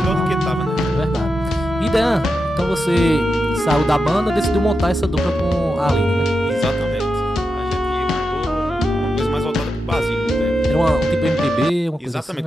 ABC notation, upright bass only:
X:1
M:4/4
L:1/16
Q:"Swing 16ths" 1/4=82
K:F#phr
V:1 name="Upright bass" clef=bass
D,,3 z B,,,4 C,,4 D,,4 | ^G,,,3 z B,,,4 C,,4 ^D,,4 | F,,,3 z ^G,,,4 =C,,4 ^E,,,4 | G,,,3 z A,,,4 =C,,4 F,,,4 |]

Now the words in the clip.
melhor do que tava, né, Arthur? Verdade. E Dan, então você saiu da banda, decidiu montar essa dupla com a Aline, né? Exatamente. A gente montou um- uma coisa mais voltada pro barzinho um tempo. Era uma- um tipo MPB, uma coisa Exatamente.